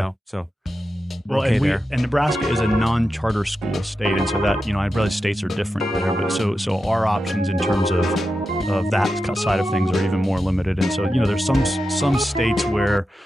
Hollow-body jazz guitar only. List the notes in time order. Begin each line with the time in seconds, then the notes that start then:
2.29 D#3 A#3 C#4 F#4
3.61 F#3 C4 D#4
4.04 F3 C4 D#4
4.94 F3 C4 D#4
6.26 F3 A#3 C#4
7.15 E3 A#3 C4
8.02 D#3 G#3 C4
9.94 G#3 B3 F#4 A#4
11.54 F3 A#3 C4